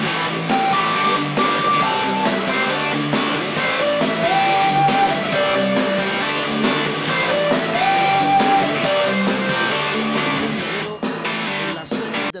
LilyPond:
<<
  \new Staff \with { instrumentName = "Lead electric guitar" } { \time 4/4 \key a \minor \tempo 4 = 137 r4 g''8 d'''4 r8 d'''4 | a''4 e''8 c''8 r2 | c''8 d''8 e''8 g''2 e''8 | d''8 d''4 r2 r8 |
c''8 d''8 e''8 g''2 e''8 | d''8 c''4 r2 r8 | r1 | }
  \new Staff \with { instrumentName = "Distorted electric guitar" } { \clef bass \time 4/4 \key a \minor <a, e a>8 <a, e>8 <a, e>8 <a, e a>8 <g, d g>8 <g, d>8 <g, d g>8 <g, d>8 | <c g c'>8 <c g>8 <c g>8 <c g c'>8 <d a d'>8 <d a>8 <d a d'>8 <d a>8 | <a, e a>8 <a, e>8 <a, e>8 <a, e a>8 <g, d g>8 <g, d>8 <g, d g>8 <g, d>8 | <c g c'>8 <c g>8 <c g>8 <c g c'>8 <d a d'>8 <d a>8 <d a d'>8 <d a>8 |
<a, e a>8 <a, e>8 <a, e>8 <a, e a>8 <g, d g>8 <g, d>8 <g, d g>8 <g, d>8 | <c g c'>8 <c g>8 <c g>8 <c g c'>8 <d a d'>8 <d a>8 <d a d'>8 <d a>8 | <a, e a>8 r4 <a, e a>8 <g, d g>8 r4 <g, d g>8 | }
  \new Staff \with { instrumentName = "Picked electric bass" } { \clef bass \time 4/4 \key a \minor a,,8 a,,8 a,,8 a,,8 g,,8 g,,8 g,,8 e,,8 | c,8 c,8 c,8 cis,8 d,8 d,8 d,8 gis,,8 | a,,8 a,,8 a,,8 a,,8 g,,8 g,,8 g,,8 b,,8 | c,8 c,8 c,8 c,8 d,8 d,8 d,8 gis,,8 |
a,,8 a,,8 a,,8 a,,8 g,,8 g,,8 g,,8 e,,8 | c,8 c,8 c,8 c,8 d,8 d,8 d,8 c,8 | a,,4 a,,8 a,,8 g,,8 g,,8 g,,8 b,,8 | }
  \new DrumStaff \with { instrumentName = "Drums" } \drummode { \time 4/4 <cymc bd>8 cymc8 <cymc sn>8 <cymc bd>8 cymc8 cymc8 <cymc sn>8 <cymc bd>8 | <cymc bd>8 cymc8 <cymc sn>8 <cymc bd>8 cymc8 cymc8 <cymc sn>8 <cymc bd>8 | <cymc bd>8 cymc8 <cymc sn>8 <cymc bd>8 cymc8 cymc8 <cymc sn>8 <cymc bd>8 | <cymc bd>8 cymc8 <cymc sn>8 <cymc bd>8 cymc8 cymc8 <cymc sn>8 <cymc bd>8 |
<cymc bd>8 cymc8 <cymc sn>8 <cymc bd>8 cymc8 cymc8 <cymc sn>8 <cymc bd>8 | <cymc bd>8 cymc8 <cymc sn>8 <cymc bd>8 cymc8 cymc8 sn16 tommh16 toml16 tomfh16 | <hho bd>8 hho8 <hho sn>8 hho8 hho8 hho8 <hho sn>8 hho8 | }
>>